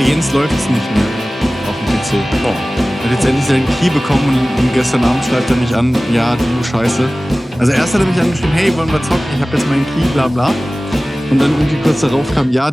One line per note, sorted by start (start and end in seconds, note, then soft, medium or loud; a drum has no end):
0.05 0.36 C2 loud
0.05 0.26 C3 medium
0.05 0.27 E3 loud
0.05 0.28 G3 loud
0.05 0.28 C4 medium
0.05 0.29 E4 loud
0.05 kick loud
0.05 snare loud
0.05 open hi-hat medium
0.05 shaker medium
0.27 0.47 C3 loud
0.27 0.49 E3 loud
0.27 0.50 G3 loud
0.27 0.50 C4 loud
0.27 0.50 E4 loud
0.27 shaker medium
0.42 shaker soft
0.49 0.81 G2 medium
0.49 0.72 C3 medium
0.49 0.73 E3 medium
0.49 0.73 G3 medium
0.49 0.74 C4 medium
0.49 0.74 E4 medium
0.49 kick loud
0.49 snare loud
0.49 open hi-hat medium
0.53 shaker medium
0.73 0.94 C3 medium
0.73 0.95 E3 loud
0.73 0.96 G3 medium
0.73 0.96 C4 medium
0.73 0.96 E4 medium
0.73 shaker medium
0.95 1.27 A2 medium
0.95 1.16 C3 medium
0.95 1.17 E3 loud
0.95 1.18 G3 loud
0.95 1.18 C4 medium
0.95 1.19 E4 loud
0.95 kick loud
0.95 snare loud
0.95 open hi-hat medium
0.95 shaker medium
1.17 1.39 C3 medium
1.17 1.40 E3 medium
1.17 1.41 G3 loud
1.17 1.40 C4 loud
1.17 1.41 E4 loud
1.17 shaker medium
1.31 shaker soft
1.40 1.72 F#1 medium
1.40 1.63 C3 medium
1.40 1.64 E3 medium
1.40 1.65 G3 loud
1.40 1.65 C4 loud
1.40 1.65 E4 medium
1.40 kick loud
1.40 snare loud
1.40 open hi-hat medium
1.40 shaker medium
1.64 1.85 C3 medium
1.64 1.86 E3 loud
1.64 1.88 G3 medium
1.64 1.86 C4 medium
1.64 1.86 E4 loud
1.64 shaker loud
1.77 shaker soft
1.86 2.02 G1 loud
1.86 2.07 G2 loud
1.86 2.08 D3 loud
1.86 2.09 G3 medium
1.86 2.09 B3 loud
1.86 2.09 D4 loud
1.86 2.11 G4 loud
1.86 kick loud
1.86 snare loud
1.86 crash loud
1.86 shaker medium
2.08 2.24 C2 medium
2.08 2.31 G2 loud
2.08 2.31 D3 loud
2.08 2.32 G3 loud
2.08 2.33 B3 loud
2.08 2.32 D4 loud
2.08 2.34 G4 loud
2.08 shaker loud
2.22 shaker soft
2.32 2.62 E2 medium
2.32 2.54 G2 loud
2.32 2.55 D3 medium
2.32 2.56 G3 medium
2.32 2.57 B3 medium
2.32 2.57 D4 medium
2.32 2.58 G4 medium
2.32 kick loud
2.32 snare loud
2.32 open hi-hat medium
2.32 shaker medium
2.55 2.75 G2 medium
2.55 2.76 D3 medium
2.55 2.78 G3 loud
2.55 2.78 B3 medium
2.55 2.78 D4 medium
2.55 2.79 G4 loud
2.55 shaker medium
2.76 2.98 G2 medium
2.76 2.92 G2 medium
2.76 2.98 D3 medium
2.76 3.00 G3 medium
2.76 3.01 B3 loud
2.76 3.00 D4 medium
2.76 3.02 G4 loud
2.76 kick loud
2.76 snare loud
2.76 open hi-hat medium
2.76 shaker medium
2.99 3.15 E2 medium
2.99 3.22 G2 medium
2.99 3.22 D3 medium
2.99 3.23 G3 medium
2.99 3.23 B3 medium
2.99 3.24 D4 loud
2.99 3.24 G4 loud
2.99 shaker medium
3.11 shaker soft
3.21 3.67 F#1 loud
3.21 3.43 G2 loud
3.21 3.44 D3 medium
3.21 3.45 G3 loud
3.21 3.46 B3 medium
3.21 kick loud
3.21 snare loud
3.21 open hi-hat medium
3.21 shaker medium
3.25 3.45 D4 loud
3.25 3.46 G4 loud
3.43 3.66 G2 medium
3.43 3.66 D3 medium
3.43 3.66 G3 medium
3.43 3.67 B3 medium
3.43 3.67 D4 loud
3.43 3.67 G4 medium
3.43 shaker loud
3.55 shaker soft
3.66 3.97 E1 loud
3.66 3.88 E2 medium
3.66 3.88 B2 loud
3.66 3.89 E3 loud
3.66 3.89 G3 loud
3.66 3.90 B3 medium
3.66 3.91 G4 loud
3.66 kick loud
3.66 snare loud
3.66 open hi-hat medium
3.66 shaker medium
3.89 4.09 E2 loud
3.89 4.09 B2 loud
3.89 4.10 E3 loud
3.89 4.11 G3 loud
3.89 4.12 B3 loud
3.89 4.12 G4 loud
3.89 shaker medium
3.99 shaker soft
4.10 4.43 B1 medium
4.10 4.32 E2 medium
4.10 4.32 B2 medium
4.10 4.33 E3 medium
4.10 4.33 G3 medium
4.10 4.34 B3 medium
4.10 4.35 G4 medium
4.10 kick loud
4.10 snare loud
4.10 open hi-hat medium
4.10 shaker medium
4.32 4.54 E2 medium
4.32 4.55 B2 medium
4.32 4.56 E3 medium
4.32 4.56 G3 loud
4.32 4.57 B3 loud
4.32 4.57 G4 loud
4.32 shaker medium
4.45 shaker soft
4.55 4.88 C2 loud
4.55 4.78 E2 medium
4.55 4.78 B2 loud
4.55 4.79 E3 medium
4.55 4.80 G3 loud
4.55 4.80 B3 loud
4.55 4.81 G4 loud
4.55 kick loud
4.55 snare loud
4.55 open hi-hat medium
4.55 shaker medium
4.79 5.00 E2 medium
4.79 5.01 B2 medium
4.79 5.02 E3 medium
4.79 5.03 G3 medium
4.79 5.03 B3 loud
4.79 5.03 G4 medium
4.79 shaker medium
4.92 shaker soft
5.02 5.33 D2 medium
5.02 5.23 E2 loud
5.02 5.25 B2 loud
5.02 5.25 E3 medium
5.02 5.26 G3 medium
5.02 5.26 B3 loud
5.02 5.27 G4 loud
5.02 kick loud
5.02 snare loud
5.02 open hi-hat medium
5.02 shaker medium
5.25 5.46 E2 medium
5.25 5.47 B2 medium
5.25 5.47 E3 medium
5.25 5.47 G3 medium
5.25 5.48 B3 medium
5.25 5.48 G4 medium
5.25 snare medium
5.25 shaker medium
5.38 snare medium
5.48 5.69 E1 medium
5.48 5.70 E2 medium
5.48 5.70 B2 loud
5.48 5.71 E3 medium
5.48 kick loud
5.48 snare loud
5.48 open hi-hat medium
5.48 shaker loud
5.71 5.92 E1 medium
5.71 5.90 E2 medium
5.71 5.90 B2 medium
5.71 shaker medium
5.93 6.36 D2 medium
5.93 6.39 D3 medium
5.93 6.39 A3 medium
5.93 6.39 D4 medium
5.93 snare loud
5.93 open hi-hat medium
5.93 shaker loud
6.16 shaker medium
6.28 shaker soft
6.39 6.60 E1 medium
6.39 6.61 E2 medium
6.39 6.61 B2 medium
6.39 6.62 E3 loud
6.39 kick loud
6.39 snare loud
6.39 open hi-hat medium
6.39 shaker loud
6.61 6.83 E1 medium
6.61 6.80 E2 medium
6.61 6.80 B2 medium
6.61 shaker medium
6.73 shaker soft
6.84 7.27 G1 loud
6.84 7.29 G2 loud
6.84 7.30 D3 loud
6.84 7.30 G3 loud
6.84 snare loud
6.84 open hi-hat medium
6.84 shaker loud
6.96 shaker soft
7.08 shaker medium
7.19 shaker soft
7.29 muted overdriven electric guitar stroke medium
7.29 muted picked electric bass stroke soft
7.29 kick loud
7.29 snare loud
7.29 open hi-hat medium
7.29 shaker medium
7.52 7.75 E1 medium
7.52 7.70 E2 medium
7.52 7.70 B2 medium
7.52 shaker medium
7.75 7.97 A1 medium
7.75 7.97 A2 medium
7.75 7.97 E3 loud
7.75 7.97 A3 medium
7.75 snare loud
7.75 open hi-hat medium
7.75 shaker medium
7.97 8.19 A#1 medium
7.97 8.19 A#2 medium
7.97 8.20 F3 loud
7.97 8.20 A#3 loud
7.97 kick loud
7.97 shaker medium
8.11 shaker soft
8.20 8.41 E1 medium
8.20 8.38 E2 medium
8.20 8.38 B2 medium
8.20 snare loud
8.20 open hi-hat medium
8.20 shaker loud
8.43 8.64 E1 medium
8.43 8.65 E2 medium
8.43 8.65 B2 medium
8.43 8.65 E3 loud
8.43 kick loud
8.56 shaker soft
8.66 8.87 E1 medium
8.66 8.84 E2 medium
8.66 8.84 B2 medium
8.66 snare loud
8.66 open hi-hat medium
8.66 shaker medium
8.79 shaker soft
8.88 9.09 G1 medium
8.88 9.10 G2 medium
8.88 9.11 D3 loud
8.88 9.11 G3 loud
8.88 kick loud
8.88 shaker medium
9.00 shaker soft
9.10 9.32 E1 loud
9.10 9.33 E2 medium
9.10 9.33 B2 loud
9.10 9.34 E3 loud
9.10 kick loud
9.10 snare loud
9.10 crash loud
9.10 shaker loud
9.33 9.55 E1 medium
9.33 9.52 E2 medium
9.33 9.52 B2 medium
9.33 shaker medium
9.55 9.99 D2 loud
9.55 10.01 D3 medium
9.55 10.01 A3 medium
9.55 10.02 D4 medium
9.55 snare loud
9.55 open hi-hat medium
9.55 shaker loud
9.81 shaker medium
9.93 shaker soft
10.02 10.23 E1 loud
10.02 10.23 E2 medium
10.02 10.24 B2 loud
10.02 10.25 E3 loud
10.02 kick loud
10.02 snare loud
10.02 open hi-hat medium
10.02 shaker loud
10.24 10.46 E1 medium
10.24 10.43 E2 medium
10.24 10.43 B2 medium
10.24 shaker medium
10.38 shaker soft
10.47 10.90 G1 medium
10.47 10.92 G2 loud
10.47 10.90 D3 loud
10.47 10.92 G3 loud
10.47 snare loud
10.47 open hi-hat medium
10.47 shaker loud
10.61 shaker soft
10.72 shaker medium
10.84 shaker soft
10.92 11.35 D2 loud
10.92 11.37 D3 medium
10.92 11.37 A3 loud
10.92 11.38 D4 loud
10.92 kick loud
10.92 snare loud
10.92 open hi-hat medium
10.92 shaker loud
11.17 shaker medium
11.38 11.60 E1 medium
11.38 11.60 E2 medium
11.38 11.60 B2 loud
11.38 11.60 E3 loud
11.38 snare loud
11.38 open hi-hat medium
11.38 shaker loud
11.51 shaker soft
11.60 12.25 A1 medium
11.60 12.28 A2 loud
11.60 12.29 E3 loud
11.60 12.29 A3 medium
11.60 kick loud
11.60 shaker medium
11.74 shaker soft
11.83 snare loud
11.83 open hi-hat medium
11.83 shaker loud
12.08 shaker medium
12.29 kick loud
12.29 crash loud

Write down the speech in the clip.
Jens läuft's nicht mehr auf dem PC. Oh. Er hat jetzt oh. endlich seinen Key bekommen und, und, gestern Abend schreibt er mich an, ja, du Scheiße. Also erst hat er mich angeschrieben, hey, wollen wir zocken? Ich habe jetzt meinen Key, bla bla. Und dann irgendwie kurz darauf kam, ja,